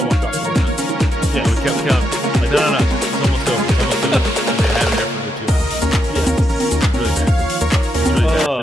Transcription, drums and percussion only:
0.11 kick, snare, closed hi-hat, shaker
0.22 closed hi-hat, shaker
0.33 open hi-hat, shaker
0.44 closed hi-hat, shaker
0.56 kick, snare, closed hi-hat, high conga, shaker
0.67 open hi-hat, shaker
0.78 open hi-hat, shaker
0.89 closed hi-hat, shaker
1.00 kick, snare, closed hi-hat, shaker
1.12 closed hi-hat, shaker
1.23 kick, open hi-hat, shaker
1.34 closed hi-hat, shaker
1.45 kick, snare, closed hi-hat, shaker
1.56 closed hi-hat, shaker
1.68 open hi-hat, shaker
1.79 closed hi-hat, shaker
1.90 kick, snare, closed hi-hat, shaker
2.01 closed hi-hat, shaker
2.12 snare, open hi-hat, shaker
2.24 closed hi-hat, shaker
2.35 kick, snare, closed hi-hat, high conga, shaker
2.46 closed hi-hat, shaker
2.57 snare, open hi-hat, shaker
2.68 closed hi-hat, shaker
2.79 kick, snare, closed hi-hat, high conga, shaker
2.91 closed hi-hat, high conga, shaker
3.02 snare, open hi-hat, shaker
3.13 closed hi-hat, shaker
3.24 kick, snare, closed hi-hat, shaker
3.36 closed hi-hat, shaker
3.47 snare, open hi-hat, shaker
3.58 closed hi-hat, shaker
3.69 kick, snare, closed hi-hat, shaker
3.80 snare, closed hi-hat, shaker
3.91 snare, open hi-hat, shaker
4.03 snare, closed hi-hat, shaker
4.14 kick, snare, closed hi-hat, high conga, shaker
4.25 snare, open hi-hat, shaker
4.36 snare, open hi-hat, shaker
4.47 snare, closed hi-hat, shaker
4.59 kick, snare, closed hi-hat, shaker
4.64 snare
4.70 snare, closed hi-hat, shaker
4.75 snare
4.81 kick, snare, open hi-hat, shaker
4.87 snare
4.92 snare, closed hi-hat, shaker
4.98 snare
5.48 kick, closed hi-hat, crash, shaker
5.59 shaker
5.71 open hi-hat
5.82 closed hi-hat, shaker
5.93 kick, clap, closed hi-hat, shaker
6.04 open hi-hat, shaker
6.15 open hi-hat
6.27 closed hi-hat, high conga, shaker
6.38 kick, closed hi-hat, shaker
6.49 shaker
6.60 open hi-hat, high conga
6.71 closed hi-hat, shaker
6.82 kick, clap, closed hi-hat, shaker
6.94 high conga, shaker
7.05 open hi-hat
7.16 closed hi-hat, shaker
7.27 kick, closed hi-hat, shaker
7.38 shaker
7.50 open hi-hat
7.61 closed hi-hat, shaker
7.72 kick, clap, closed hi-hat, shaker
7.83 open hi-hat, shaker
7.94 open hi-hat
8.06 closed hi-hat, high conga, shaker
8.17 kick, closed hi-hat, shaker
8.28 shaker
8.39 clap, open hi-hat

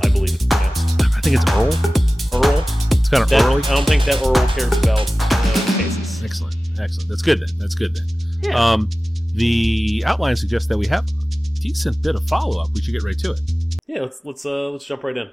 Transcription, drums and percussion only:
0.03 kick, closed hi-hat, tambourine, shaker
0.16 closed hi-hat, shaker
0.27 open hi-hat, tambourine, shaker
0.40 closed hi-hat, shaker
0.51 kick, snare, clap, closed hi-hat, tambourine, shaker
0.64 closed hi-hat, shaker
0.75 open hi-hat, tambourine, shaker
0.88 closed hi-hat, shaker
0.99 kick, closed hi-hat, tambourine, shaker
1.12 closed hi-hat, shaker
1.23 snare, open hi-hat, tambourine, shaker
1.36 clap, closed hi-hat, shaker
1.47 kick, snare, clap, closed hi-hat, tambourine, shaker
1.60 closed hi-hat, shaker
1.71 snare, open hi-hat, tambourine, shaker
1.84 cross-stick, closed hi-hat, shaker
1.95 kick, closed hi-hat, tambourine, shaker
2.08 closed hi-hat, shaker
2.19 open hi-hat, tambourine, shaker
2.32 snare, closed hi-hat, shaker
2.43 kick, snare, clap, closed hi-hat, tambourine, shaker
2.56 snare, closed hi-hat, shaker
2.67 open hi-hat, tambourine, shaker
2.80 closed hi-hat, shaker
2.91 kick, closed hi-hat, tambourine, shaker
3.04 closed hi-hat, shaker
3.15 open hi-hat, tambourine, shaker
3.28 snare, closed hi-hat, shaker
3.39 kick, snare, clap, closed hi-hat, tambourine, shaker
3.52 shaker
3.63 snare, open hi-hat, tambourine, shaker
3.76 snare, closed hi-hat, tambourine, shaker
3.87 kick, snare, closed hi-hat, tambourine, shaker
3.99 snare, closed hi-hat, tambourine, shaker
4.11 snare, open hi-hat, tambourine, shaker
4.23 closed hi-hat, shaker
4.34 kick, snare, clap, closed hi-hat, tambourine, shaker
4.48 snare, closed hi-hat, tambourine, shaker
4.59 closed hi-hat, open hi-hat, shaker
4.72 cross-stick, snare, closed hi-hat, tambourine, shaker
4.83 kick, closed hi-hat, tambourine, shaker
4.96 snare, closed hi-hat, tambourine, shaker
5.07 open hi-hat, shaker
5.20 clap, closed hi-hat, tambourine, shaker
5.31 kick, snare, clap, closed hi-hat, tambourine, shaker
5.44 snare, closed hi-hat, shaker
5.55 snare, open hi-hat, tambourine, shaker
5.68 snare, closed hi-hat, shaker
5.79 crash, shaker
5.92 shaker
6.03 shaker
6.16 shaker
6.27 shaker
6.40 shaker
6.51 shaker
6.64 shaker
6.75 shaker
6.88 shaker
6.99 shaker
7.12 shaker
7.23 shaker
7.36 shaker
7.47 shaker
7.60 shaker
7.72 shaker
7.84 shaker
7.96 shaker
8.08 shaker
8.20 shaker
8.32 shaker
8.44 shaker
8.56 shaker
8.68 shaker
8.80 shaker
8.92 shaker
9.04 shaker
9.16 shaker
9.28 shaker
9.40 shaker
9.52 shaker
9.64 shaker
9.76 shaker
9.88 shaker
10.00 shaker
10.12 shaker
10.24 shaker
10.36 shaker
10.48 shaker
10.60 shaker
10.72 shaker
10.84 shaker
10.96 shaker
11.08 shaker
11.20 shaker
11.32 shaker
11.44 shaker
11.56 shaker
11.68 shaker
11.80 shaker
11.92 shaker
12.04 shaker
12.16 shaker
12.28 shaker
12.40 shaker
12.52 shaker
12.64 shaker
12.76 shaker
12.88 shaker
13.00 shaker
13.12 shaker
13.24 shaker
13.36 shaker
13.48 shaker
13.60 shaker
13.72 shaker

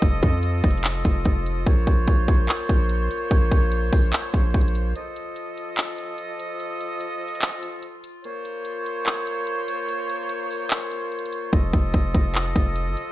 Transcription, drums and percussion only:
0.02 kick, closed hi-hat
0.23 kick, closed hi-hat
0.43 closed hi-hat
0.64 kick, closed hi-hat
0.71 closed hi-hat
0.77 closed hi-hat
0.84 clap, closed hi-hat
1.05 kick, closed hi-hat
1.25 kick, closed hi-hat
1.46 closed hi-hat
1.66 kick, closed hi-hat
1.87 kick, closed hi-hat
2.07 kick, closed hi-hat
2.28 kick, closed hi-hat
2.49 clap, closed hi-hat
2.69 kick, closed hi-hat
2.89 closed hi-hat
3.11 closed hi-hat
3.31 kick, closed hi-hat
3.52 kick, closed hi-hat
3.72 closed hi-hat
3.93 kick, open hi-hat
4.13 clap, closed hi-hat
4.23 closed hi-hat
4.34 kick, closed hi-hat
4.54 kick, closed hi-hat
4.61 closed hi-hat
4.68 closed hi-hat
4.75 closed hi-hat
4.95 closed hi-hat
5.16 closed hi-hat
5.36 closed hi-hat
5.57 closed hi-hat
5.77 clap, closed hi-hat
5.98 closed hi-hat
6.18 closed hi-hat
6.39 closed hi-hat
6.60 closed hi-hat
6.81 closed hi-hat
7.00 closed hi-hat
7.21 closed hi-hat
7.28 closed hi-hat
7.35 closed hi-hat
7.42 clap, closed hi-hat
7.63 closed hi-hat
7.82 closed hi-hat
8.04 closed hi-hat
8.24 closed hi-hat
8.45 closed hi-hat
8.65 closed hi-hat
8.86 closed hi-hat
9.06 clap, closed hi-hat
9.27 closed hi-hat
9.47 closed hi-hat
9.68 closed hi-hat
9.89 closed hi-hat
10.09 closed hi-hat
10.29 closed hi-hat
10.51 open hi-hat
10.71 clap, closed hi-hat
10.81 closed hi-hat
10.91 closed hi-hat
11.12 closed hi-hat
11.19 closed hi-hat
11.25 closed hi-hat
11.32 closed hi-hat
11.53 kick, closed hi-hat
11.73 kick, closed hi-hat
11.94 kick, closed hi-hat
12.15 kick, closed hi-hat
12.35 clap, closed hi-hat
12.56 kick, closed hi-hat
12.76 closed hi-hat
12.97 closed hi-hat

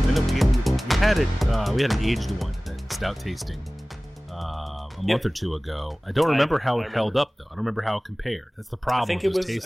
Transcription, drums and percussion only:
0.04 closed hi-hat
0.16 closed hi-hat
0.29 closed hi-hat
0.41 kick, closed hi-hat
0.54 closed hi-hat
0.66 closed hi-hat
0.79 closed hi-hat
0.91 kick, clap, closed hi-hat
1.04 closed hi-hat
1.16 closed hi-hat
1.41 kick, closed hi-hat
1.54 closed hi-hat
1.66 closed hi-hat
1.79 closed hi-hat
1.91 kick, clap, closed hi-hat
2.04 closed hi-hat
2.16 closed hi-hat
2.29 closed hi-hat
2.41 kick, closed hi-hat
2.54 closed hi-hat
2.66 closed hi-hat
2.79 closed hi-hat
2.91 kick, clap, closed hi-hat
3.04 closed hi-hat
3.16 closed hi-hat
3.41 kick, closed hi-hat
3.54 closed hi-hat
3.66 closed hi-hat
3.79 closed hi-hat
3.91 kick, clap, closed hi-hat
4.04 closed hi-hat
4.16 closed hi-hat
4.29 closed hi-hat
4.41 kick, closed hi-hat
4.54 closed hi-hat
4.66 closed hi-hat
4.79 closed hi-hat
4.91 kick, clap, closed hi-hat
5.04 closed hi-hat
5.16 closed hi-hat
5.41 kick, closed hi-hat
5.54 closed hi-hat
5.66 closed hi-hat
5.79 closed hi-hat
5.91 kick, clap, closed hi-hat
6.04 closed hi-hat
6.16 closed hi-hat
6.29 closed hi-hat
6.41 kick, closed hi-hat
6.54 closed hi-hat
6.66 closed hi-hat
6.79 closed hi-hat
6.91 kick, clap, closed hi-hat
7.04 closed hi-hat
7.16 closed hi-hat
7.29 closed hi-hat

